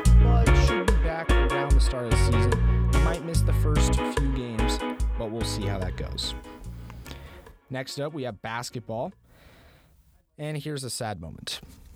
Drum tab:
HH |x-xxx-xxx-xxx-ox|x-xxx-xxx-xxx-ox|x-xxx-oxx-oxx-ox|
SD |----r-------r---|----r-r-----r---|----r-------r---|
BD |o-o-o-o-o-o-o-o-|o-o-o-o-o-o-o-o-|----------------|